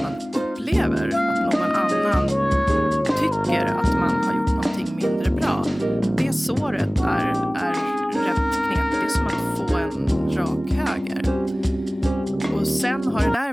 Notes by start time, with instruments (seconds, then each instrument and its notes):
Already playing: tine electric piano G#3 C4 D#4 F4, muted trumpet F5
0.20 maracas
0.33 nylon-string guitar D#4 F4 C5, closed hi-hat, maracas
0.55 maracas
0.72 tuba D#2, tine electric piano G#3 A#3 C#4, kick, closed hi-hat, maracas
0.76 tine electric piano F4
0.97 maracas
1.11 muted trumpet F5, closed hi-hat
1.34 tine electric piano G3 A#3 C#4, maracas
1.39 tine electric piano G#3 D#4
1.51 muted trumpet D#5, finger snap, snare, closed hi-hat, maracas
1.74 maracas
1.89 tuba C#2, nylon-string guitar D#4 G#4 C#5, closed hi-hat, maracas
2.12 tuba C#2, kick, snare, maracas
2.28 muted trumpet C#5, closed hi-hat, maracas
2.51 kick, maracas
2.67 tuba D#2, nylon-string guitar D#4 G#4 C#5, kick, closed hi-hat, maracas
2.91 maracas
3.05 muted trumpet C5, finger snap, closed hi-hat, maracas
3.09 tuba G#1, snare
3.32 muted trumpet A#4, maracas
3.44 tine electric piano F#3 A#3 C4, nylon-string guitar F#4 C5 F5, muted trumpet A#4, closed hi-hat, maracas
3.49 tine electric piano F4
3.68 maracas
3.83 tuba F1, tine electric piano G3 A#3 C4, kick, closed hi-hat, maracas
3.88 tine electric piano D#4
4.09 maracas
4.23 closed hi-hat
4.47 kick, maracas
4.63 finger snap, snare, closed hi-hat, maracas
4.86 maracas
5.00 tuba G1, tine electric piano G3 A#3 C4, nylon-string guitar G4 A#4 D#5, closed hi-hat, maracas
5.05 tine electric piano F4
5.24 tuba G1, kick, maracas
5.42 snare, maracas
5.64 snare, maracas
5.79 tuba A#1, nylon-string guitar G4 A#4 D#5, maracas
6.02 high tom, maracas
6.18 finger snap, mid tom, maracas
6.44 tuba F1, maracas
6.57 tuba G#1, floor tom, maracas
6.79 floor tom, maracas
6.95 tuba A#1, tine electric piano G#3 C4 C#4, muted trumpet G4, kick, closed hi-hat, maracas
7.00 tine electric piano D#4
7.20 maracas
7.34 closed hi-hat
7.58 tuba G#1, muted trumpet G#4, maracas
7.74 finger snap, cross-stick, closed hi-hat, maracas
7.97 maracas
8.12 tine electric piano G#3 C4 C#4, nylon-string guitar D#4 G#4 C#5, muted trumpet A#4, open hi-hat, maracas
8.17 tine electric piano D#4
8.35 kick, maracas
8.52 closed hi-hat, maracas
8.75 kick, maracas
8.91 tuba G#1, nylon-string guitar D#4 G#4 C#5, closed hi-hat, maracas
9.15 tuba G#1, kick, maracas
9.29 tuba A#1, finger snap, closed hi-hat, maracas
9.33 cross-stick
9.56 maracas
9.68 nylon-string guitar D#4 G#4 C#5, kick, closed hi-hat, maracas
9.91 tuba C#2, maracas
10.07 tuba D#2, tine electric piano G3 C4 C#4, kick, closed hi-hat, maracas
10.12 tine electric piano F4
10.32 maracas
10.46 closed hi-hat
10.70 tuba C#2, tine electric piano G3 C4 C#4, kick, maracas
10.74 tine electric piano F4
10.86 finger snap, cross-stick, closed hi-hat, maracas
11.09 maracas
11.24 tine electric piano G3 C4 C#4, nylon-string guitar C#4 G4 C5, kick, closed hi-hat, maracas
11.28 tine electric piano F#4
11.35 tine electric piano G4
11.48 maracas
11.63 kick, closed hi-hat, maracas
11.87 maracas
12.02 tuba C#2, tine electric piano G3 C4 C#4, nylon-string guitar C#4 G4 C5, kick, closed hi-hat, maracas
12.06 tine electric piano G4
12.27 tuba C#2, maracas
12.40 finger snap, closed hi-hat, maracas
12.44 tuba D#2, cross-stick
12.67 maracas
12.79 tine electric piano G3 C4 C#4, closed hi-hat, maracas
12.84 tine electric piano F4
13.03 maracas
13.07 tuba G#1
13.18 tuba A#1, tine electric piano G#3 C4 C#4, muted trumpet A#4, kick, closed hi-hat, maracas
13.23 tine electric piano D#4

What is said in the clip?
man upplever att någon annan tycker att man har gjort någonting mindre bra. Det såret är, är rätt knepigt. Det är som att få en rak höger. Och sen har det där